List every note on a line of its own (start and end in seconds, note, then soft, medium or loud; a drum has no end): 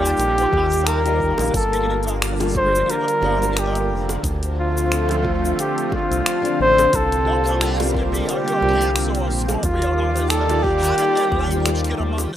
0.00 0.15 D#2 loud
0.00 0.48 D#3 medium
0.00 1.51 D#3 medium
0.00 4.19 G3 medium
0.00 4.19 A#3 medium
0.00 0.49 D#4 medium
0.00 0.49 F4 medium
0.00 4.19 F4 loud
0.00 0.50 G4 medium
0.00 0.89 G4 loud
0.00 0.50 D5 medium
0.05 shaker medium
0.19 0.47 A#1 medium
0.19 closed hi-hat medium
0.19 shaker medium
0.38 closed hi-hat soft
0.38 shaker soft
0.51 1.33 D#2 loud
0.51 1.00 D#3 medium
0.51 1.00 D#4 medium
0.51 1.01 F4 medium
0.51 1.01 G4 medium
0.51 1.02 D#5 medium
0.51 kick loud
0.51 high bongo medium
0.72 closed hi-hat soft
0.72 shaker medium
0.87 1.54 A#4 loud
0.87 finger snap loud
0.87 closed hi-hat medium
0.87 shaker medium
1.04 1.51 D#3 loud
1.04 1.52 D#4 medium
1.04 1.52 F4 medium
1.04 1.52 G4 medium
1.04 1.53 D#5 loud
1.04 closed hi-hat soft
1.04 shaker soft
1.20 kick medium
1.38 1.51 A#1 medium
1.38 closed hi-hat soft
1.38 high bongo medium
1.38 shaker medium
1.54 2.84 G1 loud
1.54 9.59 D3 medium
1.54 2.18 A4 loud
1.54 kick loud
1.54 closed hi-hat medium
1.54 shaker medium
1.73 closed hi-hat soft
1.73 shaker soft
2.08 shaker medium
2.22 finger snap loud
2.22 closed hi-hat medium
2.22 shaker medium
2.39 2.52 G3 medium
2.39 2.53 D4 medium
2.39 2.53 F4 medium
2.39 2.54 A#4 loud
2.39 closed hi-hat soft
2.39 high bongo medium
2.39 shaker soft
2.54 3.18 G3 medium
2.54 3.19 D4 medium
2.54 3.19 F4 medium
2.54 3.20 A4 medium
2.54 3.20 A#4 medium
2.54 2.92 C5 loud
2.54 kick loud
2.75 shaker medium
2.90 3.60 A#4 loud
2.90 closed hi-hat medium
2.90 shaker medium
3.08 closed hi-hat soft
3.08 shaker soft
3.21 3.92 G1 loud
3.21 3.37 G3 medium
3.21 3.38 D4 medium
3.21 3.38 F4 medium
3.21 3.39 A#4 loud
3.21 high bongo medium
3.38 4.20 G3 medium
3.38 4.21 D4 medium
3.38 4.22 F4 medium
3.38 closed hi-hat soft
3.43 4.24 A#4 medium
3.43 shaker medium
3.57 4.10 G4 medium
3.57 finger snap medium
3.57 closed hi-hat medium
3.57 shaker medium
3.75 closed hi-hat soft
3.75 shaker soft
3.90 4.18 F1 medium
4.09 closed hi-hat soft
4.09 high bongo medium
4.09 shaker medium
4.23 5.54 D2 loud
4.23 6.91 F3 medium
4.23 6.91 A3 medium
4.23 9.59 C4 medium
4.23 9.59 F4 loud
4.23 kick loud
4.23 closed hi-hat medium
4.23 shaker medium
4.43 closed hi-hat soft
4.43 shaker soft
4.59 5.55 F4 medium
4.77 shaker medium
4.92 finger snap medium
4.92 closed hi-hat medium
4.92 shaker soft
5.08 5.20 D3 medium
5.08 5.21 D4 medium
5.08 5.21 F4 medium
5.08 5.22 C5 medium
5.08 closed hi-hat soft
5.08 high bongo medium
5.08 shaker soft
5.22 5.87 D3 medium
5.22 5.88 D4 medium
5.22 5.88 F4 medium
5.22 5.89 C5 medium
5.22 kick loud
5.45 shaker medium
5.59 5.95 G4 loud
5.59 closed hi-hat medium
5.59 shaker medium
5.78 closed hi-hat soft
5.78 shaker soft
5.89 6.39 D3 medium
5.89 6.39 D4 medium
5.89 6.39 F4 medium
5.89 6.40 D5 medium
5.89 kick loud
5.89 high bongo medium
5.93 6.60 F4 loud
6.11 6.23 C2 loud
6.11 closed hi-hat soft
6.11 shaker medium
6.26 finger snap loud
6.26 closed hi-hat medium
6.26 shaker medium
6.42 6.90 D3 loud
6.42 6.91 D4 medium
6.42 6.92 A4 medium
6.42 6.92 D5 loud
6.42 closed hi-hat soft
6.42 shaker soft
6.60 6.88 A1 medium
6.60 6.97 C5 loud
6.78 closed hi-hat soft
6.78 high bongo loud
6.78 shaker medium
6.93 8.24 C2 loud
6.93 9.61 G3 medium
6.93 12.29 A#3 medium
6.93 7.95 A4 loud
6.93 kick loud
6.93 closed hi-hat medium
6.93 shaker medium
7.12 closed hi-hat soft
7.12 shaker soft
7.47 shaker medium
7.61 finger snap medium
7.61 closed hi-hat medium
7.61 shaker soft
7.78 7.91 C3 medium
7.78 7.92 C4 medium
7.78 7.92 F4 medium
7.78 7.92 A#4 medium
7.78 7.93 D5 loud
7.78 closed hi-hat soft
7.78 high bongo medium
7.78 shaker soft
7.93 8.57 C3 medium
7.93 8.58 C4 medium
7.93 8.58 F4 medium
7.93 8.59 A#4 medium
7.93 8.59 D5 medium
7.93 kick loud
8.14 shaker medium
8.29 9.26 G4 loud
8.29 closed hi-hat medium
8.29 shaker medium
8.48 closed hi-hat soft
8.48 shaker soft
8.60 9.31 C2 medium
8.60 8.75 C3 loud
8.60 8.77 C4 medium
8.60 8.78 F4 medium
8.60 8.78 A#4 medium
8.60 8.78 D5 loud
8.60 high bongo medium
8.76 9.59 C3 medium
8.76 9.60 C4 medium
8.76 9.61 F4 medium
8.81 9.62 A#4 medium
8.81 9.63 G5 medium
8.81 closed hi-hat soft
8.81 shaker medium
8.96 finger snap loud
8.96 closed hi-hat medium
8.96 shaker medium
9.15 closed hi-hat soft
9.15 shaker soft
9.29 9.57 A#1 loud
9.48 closed hi-hat soft
9.48 high bongo medium
9.48 shaker medium
9.62 10.93 D#2 loud
9.62 12.30 D#3 medium
9.62 12.30 G3 medium
9.62 12.30 F4 loud
9.62 10.31 F4 loud
9.62 12.30 D5 medium
9.62 kick loud
9.62 closed hi-hat medium
9.62 shaker medium
9.82 closed hi-hat soft
9.82 shaker soft
10.16 closed hi-hat soft
10.16 shaker medium
10.30 10.64 A4 loud
10.30 finger snap loud
10.30 closed hi-hat medium
10.30 shaker medium
10.47 10.59 D#3 medium
10.47 10.60 D#4 medium
10.47 10.60 F4 medium
10.47 10.61 G4 medium
10.47 10.61 D5 medium
10.47 closed hi-hat soft
10.47 high bongo medium
10.47 shaker soft
10.63 11.27 D#3 medium
10.63 11.28 D#4 medium
10.63 11.28 F4 medium
10.63 11.98 G4 loud
10.63 11.28 G4 medium
10.63 11.29 D5 medium
10.63 kick loud
10.83 closed hi-hat soft
10.83 shaker medium
10.98 closed hi-hat medium
10.98 shaker medium
11.17 closed hi-hat soft
11.17 shaker soft
11.32 11.94 D#2 medium
11.32 kick medium
11.32 high bongo medium
11.47 12.29 D#3 medium
11.47 12.30 D#4 medium
11.47 12.31 F4 medium
11.47 closed hi-hat soft
11.47 shaker medium
11.53 12.32 G4 medium
11.53 12.32 C5 loud
11.66 finger snap loud
11.66 closed hi-hat medium
11.66 shaker medium
11.84 closed hi-hat medium
11.84 shaker soft
12.00 12.27 D#2 medium
12.18 closed hi-hat soft
12.18 high bongo medium
12.18 shaker medium